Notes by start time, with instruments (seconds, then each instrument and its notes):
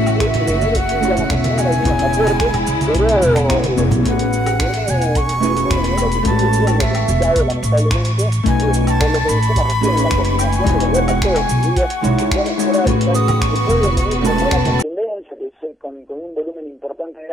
Already playing: upright bass A1, string section C#3 A3 F#4, hollow-body jazz guitar A3 C#4 E4 F#4 C#5, flute E5
0.06 muted conga, high conga, cabasa, low woodblock
0.20 flute E5, finger snap, kick, closed hi-hat, cabasa
0.34 closed hi-hat, low conga
0.47 upright bass F#1, muted conga, cabasa
0.61 high conga, cabasa
0.75 flute F#5, kick, closed hi-hat, cabasa
0.89 closed hi-hat
1.00 hollow-body jazz guitar A3 C#4 E4 F#4, muted conga, high conga, cabasa
1.05 hollow-body jazz guitar C#5
1.17 closed hi-hat, low conga, cabasa
1.24 flute F#5
1.30 upright bass E1, flute E5, finger snap, kick, closed hi-hat, cabasa
1.44 closed hi-hat, muted conga, high conga
1.58 flute G#5, cabasa, low woodblock
1.72 cabasa
1.82 upright bass E1, string section C#3 G#3 E4, hollow-body jazz guitar B3 C#4 E4 G#4, kick, closed hi-hat, high conga, cabasa
1.87 hollow-body jazz guitar C#5
1.99 closed hi-hat, muted conga
2.13 cabasa
2.26 closed hi-hat, high conga, cabasa, low woodblock
2.40 finger snap, kick, closed hi-hat, muted conga, cabasa
2.54 closed hi-hat, low conga, low woodblock
2.67 upright bass C#2, cabasa
2.81 closed hi-hat, high conga, cabasa
2.94 upright bass B1, kick, closed hi-hat, muted conga, cabasa
3.09 closed hi-hat
3.22 upright bass E1, high conga, cabasa
3.36 finger snap, closed hi-hat, muted conga, cabasa
3.49 hollow-body jazz guitar B3 C#4 E4 G#4 F#5, finger snap, kick, closed hi-hat, cabasa
3.64 closed hi-hat, high conga
3.76 upright bass E1, hollow-body jazz guitar B3 C#4 E4 G#4 C#5, cabasa
3.91 upright bass B1, closed hi-hat, muted conga, low conga, cabasa
4.02 hollow-body jazz guitar A3 C#4 F#4 G#4, synth texture C#6, kick, closed hi-hat, cabasa
4.07 hollow-body jazz guitar B4, flute F#5
4.19 closed hi-hat
4.33 cabasa
4.46 closed hi-hat, cabasa, low woodblock
4.60 finger snap, kick, closed hi-hat, cabasa
4.74 closed hi-hat
4.88 upright bass E1, flute G#5, cabasa
5.02 closed hi-hat, cabasa
5.15 flute C#6, kick, closed hi-hat, cabasa
5.29 closed hi-hat
5.40 hollow-body jazz guitar A3 C#4 F#4 G#4, cabasa
5.44 hollow-body jazz guitar B4
5.57 closed hi-hat, cabasa
5.70 upright bass E1, flute B5, finger snap, kick, closed hi-hat, cabasa
5.84 closed hi-hat
5.97 cabasa, low woodblock
6.12 closed hi-hat, cabasa
6.23 upright bass A1, hollow-body jazz guitar G#3 A3 C#4 F#4, flute A5, kick, closed hi-hat, cabasa
6.27 hollow-body jazz guitar B4
6.39 closed hi-hat
6.53 cabasa
6.67 closed hi-hat, cabasa, low woodblock
6.80 flute E5, finger snap, kick, closed hi-hat, cabasa
6.95 closed hi-hat, low woodblock
7.08 upright bass E1, cabasa
7.22 closed hi-hat, cabasa
7.36 upright bass E1, kick, closed hi-hat, cabasa
7.50 closed hi-hat
7.62 upright bass A1, cabasa
7.77 closed hi-hat, cabasa
7.91 finger snap, kick, closed hi-hat, cabasa
8.05 closed hi-hat
8.19 cabasa
8.32 closed hi-hat, cabasa
8.44 upright bass B1, hollow-body jazz guitar A3 C#4 D#4 F#4, kick, closed hi-hat, cabasa
8.48 hollow-body jazz guitar B4, flute G#5
8.60 closed hi-hat
8.74 cabasa
8.87 flute A5, closed hi-hat, cabasa, low woodblock
9.01 finger snap, kick, closed hi-hat, cabasa
9.14 closed hi-hat
9.28 upright bass A1, flute B5, cabasa
9.43 closed hi-hat, cabasa
9.56 kick, closed hi-hat, cabasa
9.70 closed hi-hat
9.81 hollow-body jazz guitar A3 C#4 D#4 F#4, cabasa
9.85 hollow-body jazz guitar B4
9.97 closed hi-hat, cabasa
10.11 upright bass F#1, finger snap, kick, closed hi-hat, cabasa
10.25 closed hi-hat
10.39 flute G#5, cabasa, low woodblock
10.53 closed hi-hat, cabasa
10.64 upright bass E1, hollow-body jazz guitar G#3 D#4 E4 F#4, kick, closed hi-hat, cabasa
10.68 hollow-body jazz guitar C#5
10.80 closed hi-hat
10.94 flute F#5, cabasa
11.08 closed hi-hat, cabasa, low woodblock
11.21 flute G#5, finger snap, kick, closed hi-hat, cabasa
11.36 closed hi-hat, low woodblock
11.49 upright bass B1, cabasa
11.63 closed hi-hat, cabasa
11.76 flute F#5, kick, closed hi-hat, cabasa
11.90 closed hi-hat
12.02 upright bass B1, hollow-body jazz guitar G#3 D#4 E4 F#4 C#5, cabasa
12.19 finger snap, closed hi-hat, cabasa
12.31 finger snap, kick, closed hi-hat, cabasa
12.46 closed hi-hat
12.57 hollow-body jazz guitar G#3 D#4 E4 F#4 C#5, cabasa
12.74 closed hi-hat, cabasa
12.84 upright bass A1, string section C#3 B3 F#4 B4, hollow-body jazz guitar A3 C#4 F#4 G#4, kick, closed hi-hat, muted conga, high conga, cabasa
12.88 hollow-body jazz guitar B4
13.01 closed hi-hat
13.15 flute D#6, cabasa
13.28 closed hi-hat, muted conga, high conga, low conga, cabasa, low woodblock
13.41 flute C#6, finger snap, kick, closed hi-hat, cabasa
13.56 closed hi-hat
13.69 upright bass E1, cabasa
13.82 closed hi-hat, muted conga, high conga, cabasa
13.96 flute C#6, kick, closed hi-hat, cabasa
14.11 closed hi-hat
14.21 hollow-body jazz guitar G#3 A3 C#4 F#4 B4, muted conga, high conga, cabasa
14.26 flute A5
14.38 closed hi-hat, cabasa
14.51 upright bass E1, finger snap, kick, closed hi-hat, cabasa
14.65 closed hi-hat, high conga
14.79 muted conga, low woodblock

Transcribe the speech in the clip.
Eh, en enero sí vamos a tener algunos aportes, pero eh, eh se viene un, un, enero que sigue siendo complicado, lamentablemente, por lo que decíamos recién, la combinación de los dos factores de lluvias son esporádicas, que pueden venir con buena contundencia, que con, con un volumen importante de